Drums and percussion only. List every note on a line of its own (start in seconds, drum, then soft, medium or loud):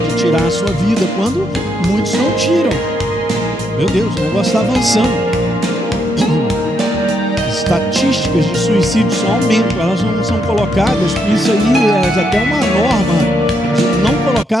0.09 closed hi-hat medium
0.38 kick medium
0.38 closed hi-hat medium
0.67 kick medium
0.67 closed hi-hat medium
0.96 snare loud
0.96 closed hi-hat medium
1.26 closed hi-hat medium
1.55 kick medium
1.55 closed hi-hat medium
1.84 kick medium
1.84 closed hi-hat medium
2.13 snare medium
2.13 closed hi-hat medium
2.43 closed hi-hat medium
2.71 kick medium
2.71 closed hi-hat medium
3.00 kick medium
3.00 closed hi-hat medium
3.29 snare loud
3.29 closed hi-hat medium
3.59 closed hi-hat medium
3.88 kick medium
3.88 closed hi-hat medium
4.17 kick medium
4.17 closed hi-hat medium
4.46 snare medium
4.46 closed hi-hat medium
4.75 kick medium
4.75 closed hi-hat medium
5.04 kick medium
5.04 closed hi-hat medium
5.33 kick medium
5.33 closed hi-hat medium
5.62 snare medium
5.62 closed hi-hat medium
5.92 kick medium
5.92 closed hi-hat medium
6.21 closed hi-hat medium
6.50 kick medium
6.50 closed hi-hat medium
6.79 snare medium
6.79 closed hi-hat medium
7.09 closed hi-hat medium
7.37 kick medium
7.37 closed hi-hat medium
7.66 kick medium
7.66 closed hi-hat medium
7.96 snare loud
7.96 closed hi-hat medium
8.25 kick loud
8.25 closed hi-hat medium
8.54 closed hi-hat medium
8.83 kick medium
8.83 closed hi-hat medium
9.12 snare medium
9.12 closed hi-hat medium
9.42 closed hi-hat medium
9.70 kick medium
9.70 high tom soft
10.00 mid tom medium
10.29 mid tom medium
10.43 mid tom medium
10.58 floor tom medium
10.73 floor tom medium
10.87 kick loud
10.87 crash medium
11.16 kick medium
11.16 closed hi-hat medium
11.45 snare loud
11.45 closed hi-hat medium
11.60 closed hi-hat medium
11.74 closed hi-hat medium
12.03 kick medium
12.03 closed hi-hat medium
12.32 kick medium
12.32 closed hi-hat medium
12.62 snare loud
12.62 closed hi-hat medium
12.91 kick loud
12.91 open hi-hat medium
13.20 closed hi-hat medium
13.49 kick medium
13.49 closed hi-hat medium
13.78 snare loud
13.78 closed hi-hat medium
13.93 closed hi-hat medium
14.07 kick medium
14.07 closed hi-hat medium
14.36 kick medium
14.36 closed hi-hat medium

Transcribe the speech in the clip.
de tirar a sua vida, quando muitos não tiram. Meu Deus, o negócio está avançando. As estatísticas de suicídio só aumentam, elas não são colocadas, porque isso aí é até uma norma de não colocar